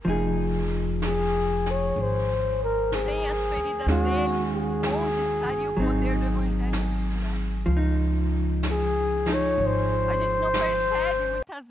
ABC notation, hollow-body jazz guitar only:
X:1
M:4/4
L:1/8
Q:"Swing" 1/4=63
K:Db
V:1 name="Hollow-body jazz guitar"
[F,EA]8 | [E,A,DG]4 [G,CE]4 | [F,E]3 [F,E]4- [F,E] |]